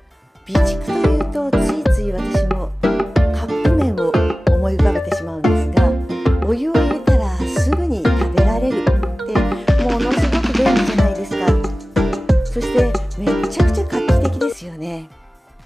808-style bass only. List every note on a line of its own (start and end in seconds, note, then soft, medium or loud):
0.55 0.82 E1 medium
1.04 1.31 G1 medium
1.53 1.66 E1 loud
1.86 2.26 E1 loud
2.34 2.85 G1 medium
2.83 3.10 E1 loud
3.16 3.43 D2 loud
3.65 3.92 F2 medium
4.14 4.27 D2 loud
4.47 4.97 D2 loud
4.95 5.36 F2 medium
5.44 5.71 D2 medium
5.77 6.04 C2 loud
6.26 6.53 D2 medium
6.75 6.88 A#1 medium
7.07 7.48 C2 loud
7.56 7.96 D2 medium
8.05 8.32 C2 medium
8.38 8.65 G1 loud
8.87 9.14 A#1 medium
9.35 9.49 G1 medium
9.68 10.09 G1 loud
10.17 10.68 A#1 medium
10.66 11.00 G1 medium
10.99 11.26 E1 loud
11.48 11.75 G1 medium
11.96 12.10 E1 loud
12.29 12.69 E1 loud
12.78 13.28 G1 medium
13.27 13.54 E1 loud
13.60 13.86 D2 loud
14.09 14.35 F2 medium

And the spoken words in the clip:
備蓄というとついつい私もカップ麺を思い浮かべてしまうんですがお湯を入れたらすぐに食べられるってものすごく便利じゃないですか。そしてめっちゃくちゃ画期的ですよね。